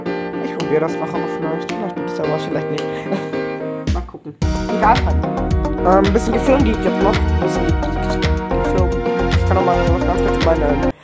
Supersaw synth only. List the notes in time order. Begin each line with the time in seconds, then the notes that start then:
4.42 D#4 F#4 A#4 F#5
8.51 C4 F4 F5
10.69 G5